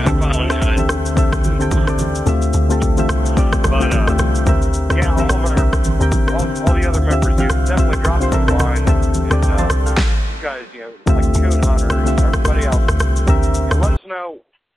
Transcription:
0.05 D2 D3 C4 G4 A4 E5, kick, low conga, shaker
0.22 shaker
0.33 shaker
0.49 D3 C4 G4 A4 E5, cross-stick, shaker
0.62 kick, shaker
0.76 D3 C4 G4 A4 E5, high conga, shaker
0.89 cross-stick, shaker
1.06 shaker
1.15 D3 C4 G4 A4 E5, kick, shaker
1.32 kick, cross-stick, shaker
1.44 high conga, shaker
1.59 D3 C4 G4 A4 G5, shaker
1.71 kick, high conga, low conga, shaker
1.86 D3 C4 G4 A4 D5, cross-stick, shaker
1.99 high conga, low conga, shaker
2.15 shaker
2.25 D2 D3 A3 C4 F4 G4 E5, low conga, shaker
2.42 shaker
2.53 D2, shaker
2.69 D3 A3 C4 F4 G4 A4, shaker
2.82 kick, shaker
2.96 D3 A3 C4 F4 G4 E5, high conga, shaker
3.09 C2, cross-stick, shaker
3.26 shaker
3.35 D3 A3 C4 F4 G4 D5, kick, shaker
3.53 kick, cross-stick, shaker
3.64 C2, cross-stick, high conga, shaker
3.79 D3 A3 C4 F4 G4 G5, shaker
3.92 kick, high conga, shaker
4.06 D2 D3 A3 C4 F4 G4 E5, cross-stick, shaker
4.19 C2, cross-stick, high conga, low conga, shaker
4.35 shaker
4.46 D2 D3 C4 G4 A#4 E5, kick, low conga, shaker
4.62 shaker
4.74 shaker
4.89 D2 D3 C4 G4 A#4 E5, cross-stick, shaker
5.02 kick, shaker
5.17 D3 C4 G4 A#4 E5, high conga, shaker
5.29 A#1, cross-stick, shaker
5.46 shaker
5.56 C2 D3 C4 G4 A#4 E5, kick, shaker
5.73 kick, cross-stick, shaker
5.84 high conga, shaker
5.99 D2 D3 C4 G4 A#4 G5, shaker
6.12 kick, high conga, shaker
6.27 D3 C4 G4 A#4 G5, cross-stick, shaker
6.39 high conga, low conga, shaker
6.56 shaker
6.66 D2 D3 C4 F4 G4 E5, kick, low conga, shaker
6.82 shaker
6.94 D2, shaker
7.09 D3 C4 F4 G4 E5, shaker
7.22 kick, shaker
7.37 D3 C4 F4 G4 F5, high conga, shaker
7.50 C2, cross-stick, shaker
7.66 shaker
7.76 D3 C4 F4 G4 E5, kick, shaker
7.93 kick, cross-stick, shaker
8.05 C2, cross-stick, high conga, shaker
8.20 D3 C4 F4 G4 C5, shaker
8.31 C3 C4 D4 A4 A#4 E5, kick, high conga, shaker
8.47 D2 C3 C4 D4 A4 A#4 E5, cross-stick, shaker
8.59 C2, cross-stick, high conga, low conga, shaker
8.76 shaker
8.86 D2 D3 C4 G4 A4 E5, kick, low conga, shaker
9.03 shaker
9.14 high conga, shaker
9.29 D2 D3 C4 G4 A4 D5, cross-stick, shaker
9.43 G5, kick, shaker
9.58 C5 A5, high conga, shaker
9.70 C2, cross-stick, shaker
9.86 A4 F5, shaker
9.97 kick, snare
11.06 D2 D3 A3 C4 F4 G4 E5, kick, shaker
11.23 shaker
11.34 D2, shaker
11.51 shaker
11.63 kick, shaker
11.78 shaker
11.89 C2 D3 A3 C4 F4 G4 E5, cross-stick, shaker
12.04 D3 A3 C4 F4 G4 E5, shaker
12.18 kick, shaker
12.33 kick, cross-stick, shaker
12.45 C2, cross-stick, shaker
12.61 shaker
12.72 kick, shaker
12.88 D2, cross-stick, shaker
13.00 C2, cross-stick, shaker
13.16 shaker
13.26 D2 D3 C4 G4 A#4 E5, kick, shaker
13.43 shaker
13.54 shaker
13.71 D2, cross-stick, shaker
13.83 kick, shaker

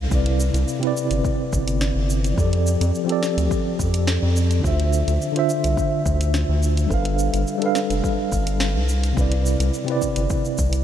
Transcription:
0.07 C2 C3 C4 E4, shaker
0.11 B4 D5, kick
0.26 closed hi-hat
0.40 shaker
0.54 C2, closed hi-hat, shaker
0.68 shaker
0.79 C3 C4
0.83 E4 B4, closed hi-hat
0.87 D5
0.97 shaker
1.11 G1, closed hi-hat, shaker
1.25 kick, shaker
1.53 G1, kick, shaker
1.68 closed hi-hat, shaker
1.81 snare, shaker
1.96 G1
2.10 shaker
2.24 closed hi-hat, shaker
2.33 F2 F3 C4 G4
2.38 A4 D5, kick, shaker
2.53 closed hi-hat
2.67 shaker
2.81 F2, closed hi-hat, shaker
2.95 shaker
3.04 F3 C4 G4
3.09 A4 D5, closed hi-hat
3.23 snare, shaker
3.37 D2, closed hi-hat, shaker
3.51 kick, shaker
3.79 F2, kick, shaker
3.94 closed hi-hat, shaker
4.07 snare, shaker
4.23 F2
4.36 shaker
4.51 closed hi-hat, shaker
4.60 D3 D4 F4
4.64 D2 C5 E5, kick, shaker
4.80 closed hi-hat
4.93 shaker
5.08 D2, closed hi-hat, shaker
5.22 shaker
5.31 D3 D4 F4
5.36 C5 E5, closed hi-hat
5.49 shaker
5.64 C2, closed hi-hat, shaker
5.77 kick, shaker
6.06 D2, kick, shaker
6.21 closed hi-hat, shaker
6.34 snare, shaker
6.49 D2
6.63 shaker
6.77 closed hi-hat, shaker
6.86 G3 D4 A4
6.90 G1 B4 F5, kick, shaker
7.05 closed hi-hat
7.19 shaker
7.34 G1, closed hi-hat, shaker
7.47 shaker
7.58 G3 D4 A4, closed hi-hat
7.64 B4 F5
7.75 snare, shaker
7.90 F1, closed hi-hat, shaker
8.04 kick, shaker
8.32 G1, kick, shaker
8.47 closed hi-hat, shaker
8.60 snare, shaker
8.75 C2
8.89 shaker
9.04 closed hi-hat, shaker
9.13 C3 C4
9.17 C2 E4 B4, kick, shaker
9.21 D5
9.32 closed hi-hat
9.46 shaker
9.60 C2, closed hi-hat, shaker
9.74 shaker
9.84 C3 C4 E4, closed hi-hat
9.90 B4 D5
10.02 kick, shaker
10.16 G1, closed hi-hat, shaker
10.30 kick, shaker
10.45 shaker
10.58 C2, kick, shaker
10.73 closed hi-hat, shaker

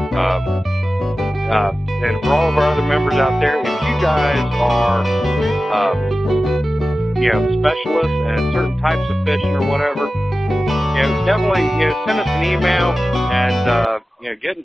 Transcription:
0.11 B1 B3 D4 F#4 B4 C#5
0.30 E5
0.46 F#2 B3 D4 F#4 C#5
0.65 F#2 D5
0.83 B4
1.00 G#1 B3 D4 F#4 C#5
1.17 G1 A3 D4 G4 A4 B4
1.35 G4
1.52 A3 D4 A4 B4
1.72 G1
1.88 B4
2.05 G1 A3 D4 A4 B4
2.22 D2 D3 A3 D4 F#4 B4 D5
2.41 A4
2.57 D3 A3 D4 F#4 A4 D5
2.77 A1
2.92 F#4
3.11 A1 A3 D4 F#4 D5 F#5
3.29 A1
3.46 B4
3.63 G3 A3 D4 F#4 A4 C#5 D5 E5
3.81 D2 F#3 A4 B4 D5
3.99 E3 A4 C#5
4.15 F#3 A3 D4 F#4 A4 B4 D5
4.33 B1 D3 B3 D4 F#4 B4 C#5
4.51 A4 B4 C#5
4.56 E3
4.68 B3 D4 F#4 B4 C#5 D5 C#6
4.73 F#3
4.88 F#2
5.05 F#3 B4 D5
5.21 D2 B3 D4 F#4 G4 C#5
5.25 D3 B4
5.37 G1 A3 D4 A4 B4
5.42 D3 G4 B4
5.73 A3 D4 A4 B4
5.91 G1 C3 A4
6.11 G4
6.25 A3 D4 A4 B4
6.29 F#4
6.43 D2 A3 D4 F#4 B4 D5
6.64 A4
6.79 A3 D4 F#4 A4 D5
6.98 A1
7.16 F#4
7.32 A1 A3 D4 F#4 D5
7.49 A1
7.68 B4
7.84 A3 D4 F#4 A4 D5
8.03 D2 B4
8.36 A3 D4 F#4 D5
8.53 B1 D4 F#4 C#5
8.89 D4 F#4 C#5
9.09 F#2
9.27 B4
9.41 F#2 D4 F#4 C#5
9.60 G1 A3 D4 G4 A4 B4
9.95 A3 D4 G4 B4
10.15 G1
10.32 G4
10.48 A3 D4 F#4 G4 B4
10.67 D2 A3 D4 F#4 A4 B4 D5
10.72 F#3
10.85 muted clean electric guitar stroke
11.01 A3 D4 F#4 A4 C#5
11.07 F#3
11.20 A1
11.38 F#4
11.54 A1 A3 D4 F#4 F#5 A5
11.72 A1
11.90 B4
12.06 A3 D4 F#4 A4 E5 G5
12.10 B3
12.26 D2 A3 B4 D5 F#5
12.43 G3 C#5 E5
12.59 A3 D4 F#4 A4 D5 F#5
12.78 B1 F#3 B3 D4 F#4 B4 C#5 D5
12.96 G3 B4 C#5 E5
13.13 B3 D4 F#4 C#5 D5 F#5 C#6
13.32 F#2
13.49 A3 B4 D5 F#5
13.65 A1 F#3 B3 D4 F#4 C#5 D5
13.69 B4

